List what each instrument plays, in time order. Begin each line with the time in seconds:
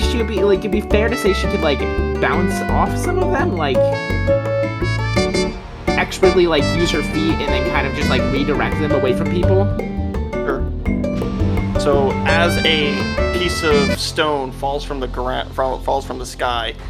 Already playing: muted trumpet F#4
0.01 upright bass D2, nylon-string guitar A3 D4 F#4, cuban tres A4, high bongo
0.19 muted nylon-string guitar stroke, high bongo, claves
0.37 nylon-string guitar A3 D4 F#4, cuban tres D4, high bongo
0.54 upright bass E2, nylon-string guitar D3 A3 D4 F#4, cuban tres F#4
0.72 upright bass D2, low bongo, claves
0.90 upright bass D2, nylon-string guitar D3 A3 D4 G4, cuban tres D4, high bongo
1.08 cuban tres A4, muted trumpet E5, high bongo
1.25 upright bass C2, nylon-string guitar D3 A3 D4 G4, muted trumpet E5, high bongo, claves
1.43 upright bass D2, nylon-string guitar A3 D4 G4, cuban tres D4, muted trumpet D5, high bongo
1.61 muted nylon-string guitar stroke, high bongo
1.79 nylon-string guitar A3 D4 G4, cuban tres G4, muted trumpet C5, claves
1.97 upright bass D2, nylon-string guitar D3 A3 D4 G4, high bongo, low bongo
2.15 cuban tres G4, muted trumpet B4, high bongo
2.33 upright bass G1, nylon-string guitar G3 B3 F4, high bongo, claves
2.51 cuban tres F4, high bongo
2.68 upright bass F1, nylon-string guitar G3 B3 F4, high bongo
2.86 upright bass G1, nylon-string guitar B3 F4, cuban tres G4, high bongo
3.04 muted nylon-string guitar stroke, high bongo, claves
3.21 nylon-string guitar B3 F4, cuban tres D4
3.39 upright bass G1, nylon-string guitar G3 B3 F4, cuban tres F4, high bongo, low bongo
3.57 high bongo, claves
3.74 upright bass A1, nylon-string guitar E3 A3 C#4 E4, cuban tres C#4, high bongo
3.92 cuban tres A4, muted trumpet C#5, high bongo
4.10 upright bass F#1, nylon-string guitar E3 A3 C#4 E4, high bongo, claves
4.27 upright bass A1, nylon-string guitar A3 C#4 E4, cuban tres C#4, muted trumpet A4, high bongo
4.45 muted nylon-string guitar stroke, high bongo
4.62 nylon-string guitar A3 C#4 E4, cuban tres E4, claves
4.80 upright bass A1, nylon-string guitar E3 A3 C#4 E4, muted trumpet C#5, high bongo, low bongo
4.98 cuban tres A4, muted trumpet D5, high bongo
5.16 upright bass D2, nylon-string guitar F#3 A3 D4, cuban tres D4 F#4 A4, muted trumpet D5, low bongo, claves
5.34 upright bass D2, nylon-string guitar F#3 A3 D4, cuban tres D4 F#4 A4, muted trumpet D5, low bongo, claves
5.87 upright bass D2, nylon-string guitar F#3 A3 D4, cuban tres D4 F#4 A4, muted trumpet D5, low bongo, claves
6.23 upright bass D2, nylon-string guitar F#3 A3 D4, cuban tres D4 F#4 A4, muted trumpet D5, low bongo, claves
6.58 upright bass G1, nylon-string guitar D3 G3 D4 G4, cuban tres D4, muted trumpet E5, high bongo
6.76 muted trumpet D5, high bongo
6.86 upright bass D2
6.94 nylon-string guitar D3 G3 D4 G4, cuban tres G4, high bongo, claves
7.12 upright bass A1, nylon-string guitar G3 D4 G4, muted trumpet A4, high bongo
7.29 upright bass D2, cuban tres A4, muted nylon-string guitar stroke, high bongo
7.47 upright bass D2, nylon-string guitar A3 C4 F#4, cuban tres D4, muted trumpet C5, claves
7.65 nylon-string guitar D3 A3 C4 F#4, high bongo, low bongo
7.75 upright bass D2
7.83 high bongo
8.00 upright bass E2, nylon-string guitar B2 D3 G3 B3 E4, muted trumpet B4, high bongo, claves
8.19 muted trumpet A4, cuban tres D5, high bongo
8.28 upright bass B1
8.36 nylon-string guitar D3 G3 B3 E4, high bongo
8.54 upright bass B1, nylon-string guitar D3 G3 B3 E4, muted trumpet G4, cuban tres A4, high bongo
8.72 upright bass G2, muted nylon-string guitar stroke, high bongo, claves
8.90 upright bass G2, nylon-string guitar G3 D4 G4, cuban tres D4
9.07 nylon-string guitar D3 G3 D4 G4, high bongo, low bongo
9.16 upright bass G2
9.25 cuban tres A4, high bongo, claves
9.43 upright bass G2, nylon-string guitar D3 G3 D4 G4, cuban tres D4, high bongo
9.61 high bongo
9.70 upright bass D2
9.79 nylon-string guitar D3 G3 D4 G4, cuban tres G4, high bongo, claves
9.96 upright bass E2, nylon-string guitar G3 D4 G4, high bongo
10.14 upright bass D2, cuban tres A4, muted nylon-string guitar stroke, high bongo
10.32 upright bass D2, nylon-string guitar A3 C4 F#4, cuban tres D4, claves
10.50 nylon-string guitar D3 A3 C4 F#4, high bongo, low bongo
10.60 upright bass D#2
10.68 high bongo
10.86 upright bass E2, nylon-string guitar B2 D3 G3 B3 E4, high bongo, claves
11.04 cuban tres D5, high bongo
11.13 upright bass B1
11.21 nylon-string guitar D3 G3 B3 E4, high bongo
11.39 upright bass F#2, nylon-string guitar D3 G3 B3 E4, cuban tres A4, high bongo
11.57 upright bass G2, muted nylon-string guitar stroke, high bongo, claves
11.75 upright bass B2, nylon-string guitar G3 D4 G4, cuban tres D4
11.93 upright bass A2, nylon-string guitar D3 G3 D4 G4, high bongo, low bongo
12.10 upright bass G2, cuban tres A4, high bongo, claves
12.28 upright bass G2, nylon-string guitar D3 G3 D4 G4, cuban tres D4, muted trumpet A5, high bongo
12.46 muted trumpet G5, high bongo
12.55 upright bass D2
12.64 nylon-string guitar D3 G3 D4 G4, cuban tres G4, high bongo, claves
12.82 upright bass D2, nylon-string guitar G3 D4 G4, muted trumpet C5, high bongo
12.99 upright bass D2, cuban tres A4, muted nylon-string guitar stroke, high bongo
13.17 upright bass D2, nylon-string guitar A3 C4 F#4, cuban tres D4, muted trumpet E5, claves
13.35 nylon-string guitar D3 A3 C4 F#4, high bongo, low bongo
13.44 upright bass D2
13.53 high bongo
13.71 upright bass E2, nylon-string guitar B2 D3 G3 B3 E4, muted trumpet D5, high bongo, claves
13.89 muted trumpet B4, cuban tres D5, high bongo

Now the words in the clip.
She would be like. It'd be fair to say she could like bounce off some of them, like expertly like use her feet and then kind of just like redirect them away from people. Sure. So as a piece of stone falls from the ground, falls from the sky,